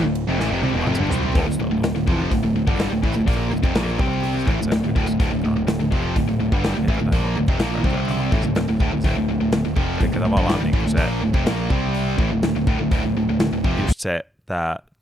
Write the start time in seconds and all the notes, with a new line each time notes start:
0.03 D1 D2 A2
0.15 ride
0.27 F1 F2 C3
0.38 A1 A2 E3, snare
0.51 F1 F2 C3
0.62 C2 C3 G3, high tom
0.74 E1 E2 B2
0.87 F1 F2 C3, mid tom
0.99 G1 G2 D3, mid tom
1.10 C2 C3 G3 C4, floor tom
1.23 floor tom
1.35 D1 D2 A2, kick, open hi-hat
1.47 D1 D2 A2
1.59 D1 D2 A2
1.70 D1 D2 A2
1.82 D1 D2 A2, snare, open hi-hat
1.95 D1 D2 A2
2.07 F1 F2 C3 F3, kick
2.31 D1 D2 A2, kick, open hi-hat
2.42 D1 D2 A2
2.54 D1 D2 A2
2.67 G1 G2 D3 G3, kick
2.79 snare, open hi-hat
2.90 D1 D2 A2
3.02 A1 A2 E3, kick
3.14 D1 D2 A2
3.26 A#1 A#2 F3 A#3, kick, open hi-hat
3.50 D1 D2 A2
3.62 F1 F2 C3, kick
3.75 A#1 A#2 F3 A#3, snare, open hi-hat
3.99 C2 C3 G3 C4, kick
4.24 open hi-hat
4.47 A1 A2 E3, kick
4.59 D1 D2 A2
4.71 D1 D2 A2, snare, open hi-hat
4.83 D1 D2 A2
4.95 D1 D2 A2, kick
5.07 D1 D2 A2
5.19 D1 D2 A2, kick, open hi-hat
5.32 D1 D2 A2
5.44 D1 D2 A2
5.56 D1 D2 A2
5.67 D1 D2 A2, snare, open hi-hat
5.79 D1 D2 A2
5.91 F1 F2 C3 F3, kick
6.16 D1 D2 A2, kick, open hi-hat
6.27 D1 D2 A2
6.40 D1 D2 A2
6.52 G1 G2 D3 G3, kick
6.64 snare, open hi-hat
6.76 D1 D2 A2
6.88 A1 A2 E3, kick
7.00 D1 D2 A2
7.12 A#1 A#2 F3 A#3, kick, open hi-hat
7.36 D1 D2 A2
7.48 F1 F2 C3, kick
7.59 A#1 A#2 F3 A#3, snare, open hi-hat
7.84 C2 C3 G3 C4, kick
8.09 open hi-hat
8.32 A1 A2 E3, kick
8.44 D1 D2 A2
8.56 D1 D2 A2, snare, open hi-hat
8.68 D1 D2 A2
8.80 D1 D2 A2, kick
8.92 D1 D2 A2
9.04 D1 D2 A2, kick, open hi-hat
9.16 D1 D2 A2
9.29 D1 D2 A2
9.40 D1 D2 A2
9.52 D1 D2 A2, snare, open hi-hat
9.65 D1 D2 A2
9.76 F1 F2 C3 F3, kick
10.00 D1 D2 A2, kick, open hi-hat
10.12 D1 D2 A2
10.24 D1 D2 A2
10.37 G1 G2 D3 G3, kick
10.49 snare, open hi-hat
10.60 D1 D2 A2
10.73 A1 A2 E3, kick
10.85 D1 D2 A2
10.97 A#1 A#2 F3 A#3, kick, open hi-hat
11.21 D1 D2 A2
11.34 F1 F2 C3, kick
11.46 A#1 A#2 F3 A#3, snare, open hi-hat
11.70 C2 C3 G3 C4, kick
11.94 open hi-hat
12.18 A1 A2 E3, kick
12.30 D1 D2 A2
12.42 D1 D2 A2, snare, open hi-hat
12.54 D1 D2 A2
12.67 D1 D2 A2, kick
12.79 D1 D2 A2
12.91 D1 D2 A2, kick, open hi-hat
13.03 D1 D2 A2
13.15 D1 D2 A2
13.27 D1 D2 A2
13.39 D1 D2 A2, snare, open hi-hat
13.51 D1 D2 A2
13.64 F1 F2 C3 F3, kick
13.88 D1 D2 A2, kick, open hi-hat